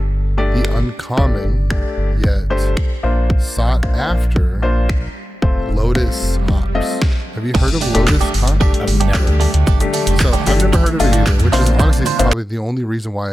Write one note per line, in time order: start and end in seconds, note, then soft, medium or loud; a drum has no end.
0.00 0.83 G1 medium
0.37 0.75 A3 medium
0.37 0.75 D4 medium
0.37 0.76 G4 medium
0.37 0.76 D5 loud
0.65 finger snap loud
1.17 1.37 G1 loud
1.17 1.42 A3 medium
1.17 1.42 D4 medium
1.17 1.43 G4 medium
1.17 1.43 D5 medium
1.17 kick loud
1.44 1.83 G1 medium
1.70 2.08 A3 medium
1.70 2.08 D4 medium
1.70 2.08 G4 medium
1.70 2.08 D5 medium
1.70 finger snap loud
1.70 kick medium
1.97 2.76 G1 medium
2.24 kick loud
2.50 2.88 A3 medium
2.50 2.88 D4 medium
2.50 2.88 G4 medium
2.50 2.88 C5 loud
2.77 finger snap loud
2.77 kick loud
3.03 3.43 A#1 loud
3.03 3.67 A#3 medium
3.03 3.67 D4 medium
3.03 3.67 F4 medium
3.03 3.67 C5 medium
3.30 kick loud
3.30 swell medium
3.57 3.96 A#1 loud
3.83 4.21 A#3 medium
3.83 4.21 D4 medium
3.83 4.21 F4 medium
3.83 4.21 C5 medium
3.83 finger snap loud
3.83 kick loud
4.10 5.08 A#1 medium
4.36 kick loud
4.62 5.00 A#3 medium
4.62 5.00 D4 medium
4.62 5.00 F4 medium
4.62 5.00 C5 loud
4.89 finger snap loud
4.89 kick loud
5.42 5.62 F1 loud
5.42 5.67 A3 medium
5.42 5.67 C4 medium
5.42 5.67 F4 medium
5.42 5.68 C5 medium
5.42 kick loud
5.69 6.08 F1 loud
5.95 6.33 A3 medium
5.95 6.33 C4 medium
5.95 6.33 F4 medium
5.95 6.33 C5 medium
5.95 finger snap loud
5.95 kick loud
6.22 6.81 F1 medium
6.48 kick loud
6.75 7.01 A3 medium
6.75 7.01 C4 medium
6.75 7.01 F4 medium
6.75 7.02 D#5 loud
7.02 kick loud
7.02 snare medium
7.54 7.74 G1 loud
7.54 12.33 D3 medium
7.54 9.65 G3 medium
7.54 7.72 A3 medium
7.54 11.49 A3 medium
7.54 7.68 D4 loud
7.54 7.66 G4 loud
7.54 kick loud
7.54 crash loud
7.54 impact medium
7.68 muted clean electric guitar stroke medium
7.68 closed hi-hat medium
7.81 7.94 A3 medium
7.81 7.94 D4 medium
7.81 7.93 G4 medium
7.81 open hi-hat medium
7.81 tambourine medium
7.94 8.24 F1 medium
7.94 8.26 A3 medium
7.94 8.06 A3 medium
7.94 8.26 D4 medium
7.94 8.07 D4 medium
7.94 8.07 G4 medium
7.94 8.26 G4 medium
7.94 closed hi-hat medium
8.08 muted clean electric guitar stroke soft
8.08 kick loud
8.08 clap loud
8.08 tambourine medium
8.21 8.33 A3 medium
8.21 8.33 D4 medium
8.21 8.34 G4 medium
8.21 closed hi-hat medium
8.34 8.74 G1 loud
8.34 open hi-hat medium
8.34 tambourine medium
8.47 muted clean electric guitar stroke soft
8.47 closed hi-hat medium
8.60 8.78 A3 medium
8.60 8.86 A3 medium
8.60 8.86 D4 medium
8.60 8.74 D4 medium
8.60 8.86 G4 loud
8.60 8.73 G4 medium
8.60 kick loud
8.60 tambourine soft
8.74 muted clean electric guitar stroke soft
8.74 closed hi-hat medium
8.87 9.17 G1 medium
8.87 muted clean electric guitar stroke soft
8.87 open hi-hat medium
8.87 tambourine medium
9.00 9.12 A3 medium
9.00 9.13 D4 medium
9.00 9.13 G4 medium
9.00 closed hi-hat medium
9.14 9.45 A3 medium
9.14 9.45 D4 medium
9.14 9.46 G4 medium
9.14 kick loud
9.14 clap loud
9.14 tambourine medium
9.27 9.47 D2 medium
9.27 muted clean electric guitar stroke soft
9.27 closed hi-hat soft
9.40 9.53 A3 medium
9.40 9.53 D4 medium
9.40 9.52 G4 medium
9.40 open hi-hat medium
9.40 tambourine soft
9.53 9.64 D2 medium
9.53 9.65 A3 medium
9.53 9.66 D4 medium
9.53 9.67 G4 medium
9.53 closed hi-hat medium
9.66 9.87 G1 loud
9.66 11.51 F3 medium
9.66 9.84 A3 medium
9.66 9.80 D4 medium
9.66 9.79 G4 loud
9.66 kick loud
9.66 tambourine soft
9.66 shaker medium
9.80 10.12 A3 medium
9.80 10.12 D4 medium
9.80 10.12 G4 loud
9.80 muted clean electric guitar stroke soft
9.80 closed hi-hat medium
9.80 shaker medium
9.93 10.06 A3 medium
9.93 10.06 D4 medium
9.93 10.05 G4 medium
9.93 open hi-hat medium
9.93 tambourine medium
9.93 shaker medium
10.06 10.36 F1 medium
10.06 10.18 A3 soft
10.06 10.19 D4 medium
10.06 10.19 G4 medium
10.06 closed hi-hat medium
10.06 shaker medium
10.20 kick loud
10.20 clap loud
10.20 tambourine medium
10.20 shaker medium
10.33 10.45 A3 medium
10.33 10.46 D4 medium
10.33 10.46 G4 medium
10.33 closed hi-hat medium
10.33 shaker medium
10.46 10.86 G1 loud
10.46 10.72 A3 medium
10.46 10.72 D4 medium
10.46 10.72 G4 loud
10.46 muted clean electric guitar stroke soft
10.46 open hi-hat medium
10.46 tambourine medium
10.46 shaker medium
10.59 muted clean electric guitar stroke soft
10.59 closed hi-hat medium
10.59 shaker medium
10.73 10.90 A3 medium
10.73 10.86 D4 loud
10.73 10.85 G4 medium
10.73 kick loud
10.73 tambourine soft
10.73 shaker medium
10.86 muted clean electric guitar stroke medium
10.86 closed hi-hat medium
10.86 shaker medium
10.99 11.29 G1 medium
10.99 11.31 A3 medium
10.99 11.31 D4 medium
10.99 11.31 F4 loud
10.99 muted clean electric guitar stroke soft
10.99 open hi-hat medium
10.99 tambourine medium
10.99 shaker medium
11.12 11.27 A3 medium
11.12 11.27 D4 medium
11.12 11.26 G4 medium
11.12 closed hi-hat medium
11.12 shaker medium
11.26 kick loud
11.26 clap loud
11.26 tambourine medium
11.26 shaker medium
11.39 11.49 F2 medium
11.39 muted clean electric guitar stroke medium
11.39 closed hi-hat medium
11.39 shaker soft
11.52 12.02 A#1 loud
11.52 12.06 A#3 medium
11.52 12.33 A#3 medium
11.52 12.06 C4 medium
11.52 12.33 C4 medium
11.52 11.70 D4 medium
11.52 12.06 D4 medium
11.52 12.06 F4 medium
11.52 11.65 F4 medium
11.52 12.06 C5 loud
11.52 11.64 C5 loud
11.52 open hi-hat medium
11.52 tambourine soft
11.52 shaker medium
11.66 muted clean electric guitar stroke soft
11.66 closed hi-hat medium
11.66 shaker medium
11.79 11.97 D4 medium
11.79 11.92 F4 medium
11.79 11.91 C5 medium
11.79 kick loud
11.79 shaker medium
11.92 muted clean electric guitar stroke medium
11.92 closed hi-hat medium
11.92 shaker medium
12.05 12.19 D4 medium
12.05 12.18 F4 medium
12.05 12.17 C5 medium
12.05 open hi-hat medium
12.05 tambourine medium
12.05 shaker medium
12.19 12.33 G1 medium
12.19 12.33 A#3 medium
12.19 12.33 C4 medium
12.19 12.33 D4 medium
12.19 12.31 D4 medium
12.19 12.31 F4 medium
12.19 12.33 F4 medium
12.19 12.32 C5 medium
12.19 12.33 C5 medium
12.19 closed hi-hat medium
12.19 shaker medium